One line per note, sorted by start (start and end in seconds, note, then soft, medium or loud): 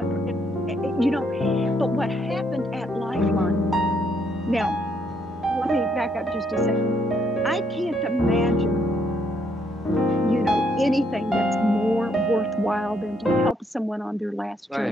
0.00 1.39 G2 soft
0.00 1.40 F3 soft
0.00 1.41 A#3 soft
0.00 1.42 C#4 medium
0.00 0.49 C#5 medium
0.55 0.96 F4 soft
0.78 1.14 G4 soft
1.00 1.25 A#4 soft
1.21 1.50 C5 soft
1.40 3.14 C3 soft
1.40 3.15 G3 soft
1.40 3.16 A#3 soft
1.45 3.17 E4 medium
2.30 2.85 C5 soft
2.59 3.03 A#4 soft
2.88 3.32 G4 soft
3.15 6.56 F2 soft
3.15 6.56 D#3 soft
3.15 6.55 G#3 soft
3.19 6.58 G3 medium
3.73 4.54 A#5 loud
4.61 5.40 G#5 medium
5.43 5.71 G5 medium
5.69 6.25 D#5 medium
6.27 6.55 D#5 medium
6.53 8.19 A#2 medium
6.53 8.23 G#3 soft
6.53 8.23 A#3 soft
6.53 7.08 C#5 medium
6.57 8.23 C#4 medium
7.11 7.17 D#5 medium
7.36 7.91 C#5 medium
7.92 9.58 C#5 medium
8.19 9.88 D#2 medium
8.19 9.89 A#2 medium
8.23 9.87 F3 medium
8.23 9.91 G3 medium
8.28 9.91 A#3 medium
8.28 9.93 C#4 medium
9.85 13.23 G#2 medium
9.85 13.25 F3 medium
9.93 13.29 A#3 soft
9.93 11.32 C4 medium
10.47 11.28 G#5 loud
11.31 13.26 G3 soft
11.31 13.28 C4 soft
11.31 12.19 F5 medium
12.14 13.29 D#5 medium
13.25 13.51 G#2 medium
13.25 13.51 A#2 medium
13.25 13.51 F3 medium
13.25 13.51 C5 medium
13.29 13.51 C4 medium